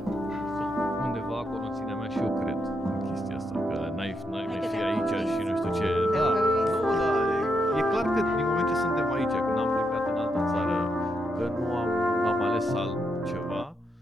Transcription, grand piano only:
0.07 0.74 C2 soft
0.77 2.12 G3 soft
0.77 2.13 B3 soft
0.77 2.13 D4 soft
0.77 2.13 E4 soft
2.16 2.82 G3 soft
2.16 2.82 B3 soft
2.16 2.82 D4 soft
2.16 2.82 E4 soft
2.85 3.53 G2 soft
3.55 4.92 G3 soft
3.55 4.92 B3 soft
3.55 4.92 D4 soft
3.55 4.92 E4 soft
4.96 5.61 G3 soft
4.96 5.61 B3 soft
4.96 5.61 D4 soft
4.96 5.62 E4 soft
5.64 7.98 F2 medium
5.95 6.43 A3 soft
6.26 6.73 C4 soft
6.55 7.02 E4 soft
6.83 7.31 C4 soft
7.13 7.61 A3 soft
7.42 7.90 C4 soft
7.72 8.02 E4 soft
8.02 10.30 D2 medium
8.32 8.79 A3 soft
8.62 9.08 C4 soft
8.90 9.35 D4 soft
9.18 9.64 C4 soft
9.47 9.93 A3 soft
9.76 10.22 C4 soft
10.06 10.35 D4 soft
10.35 12.64 F2 soft
10.65 11.13 F3 soft
10.96 11.43 C4 soft
11.25 11.72 D4 soft
11.56 12.01 C4 soft
11.85 12.29 A3 soft
12.13 12.57 C4 soft
12.41 12.84 D4 soft
12.68 13.12 C3 soft
12.96 13.39 F3 soft
13.23 13.66 C4 soft
13.50 13.66 D4 soft

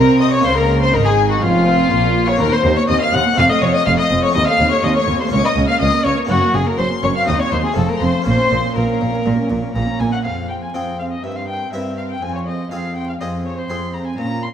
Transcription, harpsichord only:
0.00 0.40 A3 medium
0.00 0.41 C4 medium
0.00 0.41 D#4 medium
0.00 0.41 F4 medium
0.40 2.34 A#3 medium
0.40 2.35 C#4 medium
0.40 2.35 F4 medium
0.45 0.90 C#3 medium
0.94 1.39 G#2 medium
1.42 1.87 F2 medium
1.91 2.36 A#2 medium
2.36 3.32 A#3 medium
2.36 3.33 C4 medium
2.36 3.34 F#4 medium
2.40 2.62 D#2 medium
2.64 2.86 D#2 medium
2.89 3.11 D#2 medium
3.13 3.35 D#2 medium
3.33 4.29 A3 medium
3.33 4.31 C4 medium
3.33 4.31 F4 medium
3.38 3.60 F2 medium
3.62 3.84 F2 medium
3.86 4.08 F2 medium
4.10 4.32 F2 medium
4.30 5.27 A3 medium
4.30 5.28 C4 medium
4.30 5.28 F4 medium
4.35 4.57 D#2 medium
4.59 4.81 D#2 medium
4.83 5.05 D#2 medium
5.07 5.29 D#2 medium
5.27 6.24 A#3 medium
5.27 6.25 C#4 medium
5.27 6.26 F4 medium
5.32 5.54 C#2 medium
5.56 5.78 C#2 medium
5.80 6.02 C#2 medium
6.05 6.27 C#2 medium
6.25 7.22 A#3 medium
6.25 7.23 C#4 medium
6.25 7.23 F#4 medium
6.29 6.52 F#2 medium
6.54 6.76 F#2 medium
6.79 7.01 F#2 medium
7.03 7.25 F#2 medium
7.23 7.73 C4 medium
7.23 7.74 F#4 medium
7.27 7.50 D#2 medium
7.52 7.74 D#2 medium
7.72 8.23 A3 medium
7.72 8.23 C4 medium
7.72 8.24 F4 medium
7.77 7.99 F2 medium
8.02 8.24 F2 medium
8.22 10.19 A#3 medium
8.22 10.20 C#4 medium
8.22 10.20 F4 medium
8.26 8.49 A#2 medium
8.51 8.74 A#2 medium
8.76 8.99 A#2 medium
9.01 9.23 A#2 medium
9.26 9.48 A#2 medium
9.51 9.73 A#2 medium
9.76 9.98 A#2 medium
10.01 10.23 A#2 medium
10.25 10.66 F2 soft
10.74 11.15 F2 soft
10.74 11.10 C4 soft
10.74 11.10 F4 soft
10.74 11.11 G#4 soft
11.24 11.64 G2 soft
11.73 12.13 G2 soft
11.73 12.08 C4 soft
11.73 12.09 E4 soft
11.73 12.09 A#4 soft
12.22 12.63 F2 soft
12.71 13.11 F2 soft
12.71 13.07 C4 soft
12.71 13.07 F4 soft
12.71 13.07 G#4 soft
13.21 13.61 F2 soft
13.21 13.56 C4 soft
13.21 13.56 F4 soft
13.21 13.57 G#4 soft
13.70 14.10 F2 soft
13.70 14.05 C4 soft
13.70 14.05 F4 soft
13.70 14.05 G#4 soft
14.18 14.54 A#2 soft

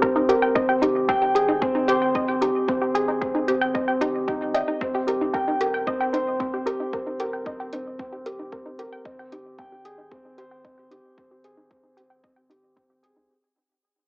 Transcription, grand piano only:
0.00 0.03 C4 medium
0.00 0.28 C4 medium
0.00 0.57 G4 medium
0.00 0.29 A#4 medium
0.29 0.54 A#4 medium
0.55 0.81 C4 medium
0.82 1.07 G4 medium
1.09 1.34 G5 medium
1.35 1.60 G#4 medium
1.62 1.87 C4 medium
1.88 2.14 C5 medium
2.15 2.40 C4 medium
2.41 2.67 G4 medium
2.68 2.93 C4 medium
2.94 3.20 G#4 medium
3.21 3.46 C4 medium
3.48 3.73 C4 medium
3.74 3.99 C4 medium
4.01 4.26 G4 medium
4.28 4.53 D#4 medium
4.54 4.79 D#5 medium
4.81 5.06 C4 medium
5.07 5.32 G4 medium
5.34 5.59 G5 medium
5.61 5.85 A#4 medium
5.87 6.12 C4 medium
6.13 6.38 C5 medium
6.40 6.65 C4 medium
6.66 6.91 G4 medium
6.93 7.18 C4 medium
7.19 7.45 A#4 medium
7.45 7.71 C4 medium
7.73 7.98 C4 medium
7.99 8.24 C4 medium
8.26 8.51 G4 medium
8.52 8.77 C4 medium
8.79 9.04 A#4 medium
9.05 9.30 C4 medium
9.32 9.57 G4 medium
9.59 9.84 G5 medium
9.85 10.10 G#4 medium
10.12 10.37 C4 medium
10.38 10.63 C5 medium
10.65 10.90 C4 medium
10.91 11.16 G4 medium
11.18 11.43 C4 medium
11.45 11.70 G#4 medium
11.71 11.96 C4 medium
11.98 12.22 C4 medium
12.24 12.49 C4 medium
12.50 12.75 G4 medium
12.77 13.02 C4 medium
13.04 13.29 G#4 medium

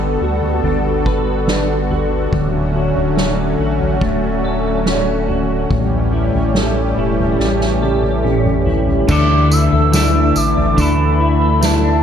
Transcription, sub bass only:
0.00 0.18 G1 medium
0.21 0.61 D2 medium
0.63 2.29 G1 medium
2.33 2.93 D1 loud
2.96 3.56 D1 medium
3.59 3.99 A1 medium
4.01 5.67 D1 medium
5.71 6.31 A1 loud
6.34 6.94 A1 medium
6.97 7.37 E1 medium
7.39 9.05 A1 medium
9.09 9.69 D2 loud
9.73 10.33 D2 loud
10.36 10.76 A1 medium
10.78 12.02 D2 loud

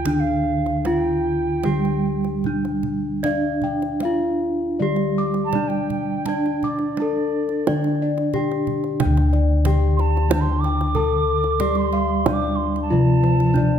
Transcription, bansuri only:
0.00 0.21 G5 loud
0.20 0.87 F5 loud
0.86 2.68 G5 medium
5.45 5.70 A5 loud
5.68 6.65 G5 medium
6.68 8.50 D5 medium
9.97 10.42 A5 loud
9.97 10.01 C6 medium
10.41 10.62 C6 loud
10.60 11.78 D6 loud
11.77 12.34 C6 loud
12.33 12.57 D6 medium
12.56 12.81 C6 loud
12.82 13.78 A5 loud

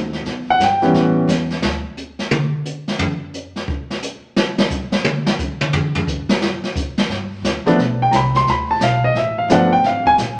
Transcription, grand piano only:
0.50 0.61 F#5 loud
0.64 1.14 G5 medium
0.82 1.26 E3 medium
0.82 1.26 G3 medium
0.82 1.27 B3 medium
0.82 1.27 C#4 medium
7.66 7.77 F3 medium
7.66 7.77 A3 medium
7.66 7.78 B3 medium
7.66 7.78 D4 medium
8.02 8.13 G5 medium
8.11 8.14 A#5 medium
8.16 8.36 B5 medium
8.36 8.47 C6 loud
8.50 8.70 B5 medium
8.71 8.82 A5 medium
8.83 9.04 F5 medium
9.04 9.16 D#5 medium
9.17 9.38 E5 medium
9.38 9.50 F5 medium
9.50 9.69 F3 medium
9.50 9.70 A3 medium
9.50 9.70 B3 medium
9.50 9.70 D4 medium
9.50 9.72 F#5 medium
9.73 9.84 G5 loud
9.86 10.06 F5 medium
10.07 10.14 G#5 loud

